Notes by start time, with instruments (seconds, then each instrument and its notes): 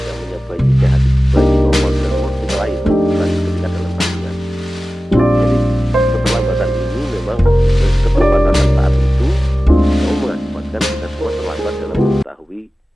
Already playing: upright bass A#1, grand piano A#3 D4 F4 G4 A#4 D5
0.59 upright bass C2, brush sweep
1.36 grand piano A#3 D4 D#4 G4
1.73 grand piano A#4, brush sweep, snare, hi-hat pedal
2.11 grand piano C5
2.49 grand piano D5, snare
2.85 upright bass F2, grand piano A3 D4 D#4, brush sweep
2.90 grand piano G4
4.00 brush sweep, snare, hi-hat pedal
5.11 upright bass A#1, grand piano G3 C4 D4, brush sweep
5.17 grand piano F4 D5
5.94 grand piano C5
6.26 brush sweep, snare, hi-hat pedal
7.39 upright bass F1, brush sweep
7.46 grand piano A#4
8.15 grand piano D4 F4 C#5
8.20 grand piano G4 D5
8.52 upright bass C2, brush sweep, snare, hi-hat pedal
9.66 upright bass D2, grand piano G#3 C4 D4 F4, brush sweep
10.81 grand piano C5, brush sweep, snare, hi-hat pedal
11.21 grand piano A#4
11.59 grand piano G#4
11.94 upright bass C#2, grand piano G#3 B3 F4, brush sweep
12.01 grand piano G4